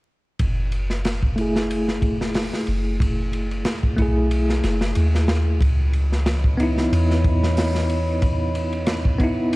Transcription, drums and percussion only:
0.39 kick, ride
0.72 ride
0.90 snare
1.05 snare, ride
1.23 kick
1.38 ride
1.56 snare
1.70 ride
1.88 snare
2.02 kick, ride
2.21 snare
2.34 snare, open hi-hat
2.53 snare
2.67 ride
3.00 kick, ride
3.33 ride
3.51 ride
3.65 snare, ride
3.83 kick
3.98 kick, ride
4.31 ride
4.49 snare
4.63 snare, ride
4.81 snare
4.95 ride
5.15 snare
5.28 snare, ride
5.61 kick, ride
5.93 ride
6.12 snare
6.26 snare, ride
6.44 kick
6.60 ride
6.78 snare
6.93 ride
7.11 snare
7.24 kick, ride
7.43 snare
7.57 snare, open hi-hat
7.75 snare
7.89 ride
8.22 kick, ride
8.55 ride
8.73 ride
8.87 snare, ride
9.05 kick
9.20 kick, ride
9.53 ride

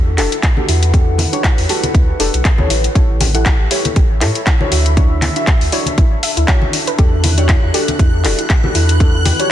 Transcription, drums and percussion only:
0.18 clap, open hi-hat
0.32 closed hi-hat
0.43 kick, clap, closed hi-hat
0.57 high conga
0.69 open hi-hat
0.83 closed hi-hat
0.94 kick, closed hi-hat
1.18 open hi-hat, high conga
1.33 closed hi-hat
1.44 kick, clap, closed hi-hat
1.58 open hi-hat
1.69 open hi-hat
1.83 closed hi-hat, high conga
1.95 kick, closed hi-hat
2.20 open hi-hat
2.34 closed hi-hat
2.45 kick, clap, closed hi-hat
2.58 high conga
2.70 open hi-hat
2.84 closed hi-hat
2.95 kick, closed hi-hat
3.21 open hi-hat, high conga
3.35 closed hi-hat
3.46 kick, clap, closed hi-hat
3.71 open hi-hat
3.85 closed hi-hat, high conga
3.96 kick, closed hi-hat
4.21 clap, open hi-hat
4.35 closed hi-hat
4.47 kick, clap, closed hi-hat
4.61 high conga
4.72 open hi-hat
4.86 closed hi-hat
4.97 kick, closed hi-hat
5.22 clap, open hi-hat, high conga
5.36 closed hi-hat
5.47 kick, clap, closed hi-hat
5.61 open hi-hat
5.72 open hi-hat
5.86 closed hi-hat, high conga
5.98 kick, closed hi-hat
6.23 open hi-hat
6.37 closed hi-hat
6.48 kick, clap, closed hi-hat
6.62 high conga
6.73 open hi-hat
6.87 closed hi-hat
6.99 kick, closed hi-hat
7.24 open hi-hat, high conga
7.38 closed hi-hat
7.49 kick, clap, closed hi-hat
7.74 open hi-hat
7.88 closed hi-hat, high conga
7.99 kick, closed hi-hat
8.25 clap, open hi-hat
8.39 closed hi-hat
8.50 kick, clap, closed hi-hat
8.64 high conga
8.75 open hi-hat
8.89 closed hi-hat
9.00 kick, closed hi-hat
9.26 open hi-hat, high conga
9.40 closed hi-hat

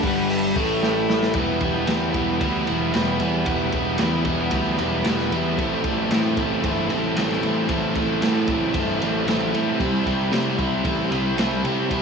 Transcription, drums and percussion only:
0.03 kick, open hi-hat
0.30 open hi-hat
0.56 kick, open hi-hat
0.83 snare
1.10 snare
1.23 snare
1.34 kick, ride
1.61 kick, ride
1.87 snare, ride
2.14 kick, ride
2.41 kick, ride
2.67 ride
2.94 snare, ride
3.20 ride
3.46 kick, ride
3.72 kick, ride
3.98 snare, ride
4.25 kick, ride
4.51 kick, ride
4.79 ride
5.05 snare, ride
5.20 snare
5.32 ride
5.58 kick, ride
5.84 kick, ride
6.11 snare, ride
6.37 kick, ride
6.64 kick, ride
6.90 ride
7.17 snare, ride
7.31 snare
7.43 ride
7.69 kick, ride
7.95 kick, ride
8.22 snare, ride
8.48 kick, ride
8.74 kick, ride
9.02 ride
9.28 snare, ride
9.54 ride
9.80 kick, ride
10.06 kick, ride
10.33 snare, ride
10.59 kick, ride
10.85 kick, ride
11.12 ride
11.38 snare, ride
11.65 ride
11.91 kick, ride

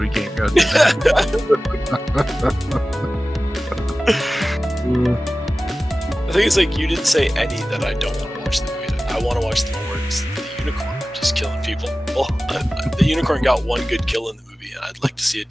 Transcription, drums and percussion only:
0.16 snare, clap, closed hi-hat
0.27 cross-stick
0.37 kick
0.48 closed hi-hat
0.69 closed hi-hat
0.80 closed hi-hat
1.01 closed hi-hat
1.23 closed hi-hat
1.28 closed hi-hat
1.33 closed hi-hat
1.39 closed hi-hat
1.55 cross-stick
1.65 kick, cross-stick
1.86 closed hi-hat
2.08 kick
2.18 closed hi-hat
2.29 snare, clap, closed hi-hat
2.40 kick, closed hi-hat
2.50 kick, closed hi-hat
2.61 closed hi-hat
2.71 kick, closed hi-hat
2.93 closed hi-hat
3.35 kick
3.56 snare, clap, closed hi-hat
3.67 cross-stick
3.78 kick
3.89 closed hi-hat
4.10 closed hi-hat
4.20 closed hi-hat
4.42 closed hi-hat
4.63 closed hi-hat
4.70 closed hi-hat
4.77 closed hi-hat
4.95 cross-stick
5.05 cross-stick
5.27 closed hi-hat
5.48 kick
5.59 closed hi-hat
5.69 snare, clap, closed hi-hat
5.80 kick, closed hi-hat
5.91 kick, closed hi-hat
6.01 closed hi-hat
6.12 kick, closed hi-hat
6.33 closed hi-hat
6.76 kick
6.97 snare, clap, closed hi-hat
7.08 cross-stick
7.18 kick
7.29 closed hi-hat
7.50 closed hi-hat
7.61 closed hi-hat
7.82 closed hi-hat
8.03 closed hi-hat
8.09 closed hi-hat
8.14 closed hi-hat
8.19 closed hi-hat
8.35 cross-stick
8.46 kick, cross-stick
8.67 closed hi-hat
8.89 kick
8.99 closed hi-hat
9.10 snare, clap, closed hi-hat
9.20 kick, closed hi-hat
9.31 kick, closed hi-hat
9.42 closed hi-hat
9.52 kick, closed hi-hat
9.74 closed hi-hat
10.16 closed hi-hat
10.37 snare, clap, closed hi-hat
10.59 kick
10.80 closed hi-hat
11.01 closed hi-hat
11.22 closed hi-hat
11.44 closed hi-hat
11.86 closed hi-hat
12.07 snare, closed hi-hat
12.29 kick
12.40 closed hi-hat
12.50 snare, clap
12.61 kick, closed hi-hat
12.82 closed hi-hat
12.93 kick, closed hi-hat
13.14 closed hi-hat
13.57 closed hi-hat
13.78 snare, clap, closed hi-hat
13.99 kick

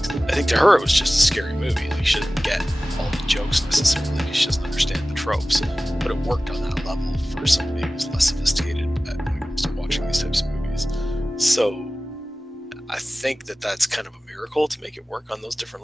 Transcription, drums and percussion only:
0.10 cross-stick
0.17 kick
0.33 cross-stick, shaker
0.41 shaker
0.56 cross-stick, snare
0.79 shaker
0.86 kick, shaker
1.01 cross-stick
1.09 shaker
1.24 kick
1.31 snare, shaker
1.69 kick, shaker
1.76 cross-stick, shaker
1.91 cross-stick
2.00 kick
2.14 cross-stick, shaker
2.22 cross-stick, shaker
2.37 kick, snare
2.45 cross-stick
2.60 cross-stick, shaker
2.68 kick, shaker
2.83 cross-stick
2.90 shaker
3.06 kick
3.13 snare, shaker
3.51 kick
3.59 shaker
3.74 cross-stick
3.81 kick
3.96 cross-stick, shaker
4.04 shaker
4.20 cross-stick, snare
4.42 shaker
4.49 kick, shaker
4.65 cross-stick
4.72 shaker
4.95 snare, shaker
5.33 kick, shaker
5.40 shaker
5.55 cross-stick
5.63 kick, cross-stick
5.78 cross-stick, shaker
5.86 shaker
6.01 snare
6.23 shaker
6.31 kick, shaker
6.47 cross-stick
6.54 shaker
6.69 kick
6.77 snare, shaker
7.15 kick
7.23 shaker
7.37 cross-stick
7.45 kick
7.60 cross-stick, shaker
7.67 shaker
7.83 cross-stick, snare
8.06 shaker
8.13 kick, shaker
8.28 cross-stick
8.36 shaker
8.59 snare, shaker
8.96 kick, shaker
9.04 shaker
9.20 cross-stick
9.26 kick, cross-stick
9.42 cross-stick, shaker
9.49 shaker
9.64 snare
9.87 shaker

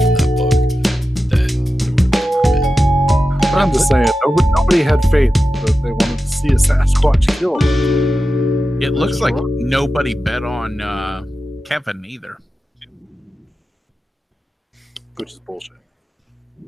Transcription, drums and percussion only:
0.05 maracas
0.19 kick, closed hi-hat, maracas
0.37 maracas
0.51 kick, closed hi-hat, maracas
0.70 maracas
0.84 snare, closed hi-hat, maracas
1.02 maracas
1.16 closed hi-hat, high conga, low conga, maracas
1.33 kick, maracas
1.49 closed hi-hat, maracas
1.66 maracas
1.80 closed hi-hat, low conga, maracas
1.98 kick, closed hi-hat, high conga, maracas
2.13 snare, closed hi-hat, maracas
2.32 maracas
2.44 kick, closed hi-hat, low conga, maracas
2.64 maracas
2.77 kick, closed hi-hat
3.09 kick, closed hi-hat
3.43 snare, closed hi-hat
3.61 snare
3.74 closed hi-hat
3.91 kick
4.07 closed hi-hat
4.38 kick, closed hi-hat
4.56 closed hi-hat
4.71 snare, closed hi-hat
4.89 kick
5.03 closed hi-hat
5.35 kick, closed hi-hat
5.54 snare
5.67 kick, closed hi-hat
6.00 snare, closed hi-hat
6.18 closed hi-hat
6.32 closed hi-hat
6.49 kick
6.64 closed hi-hat
6.95 closed hi-hat
7.14 kick
7.28 snare, closed hi-hat
7.61 kick, crash

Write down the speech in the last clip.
from that book, then there would have been a merman. But I'm just saying, nobody, nobody had faith that they wanted to see a Sasquatch kill all these people. It looks like wrong. nobody bet on uh, Kevin either. which is bullshit.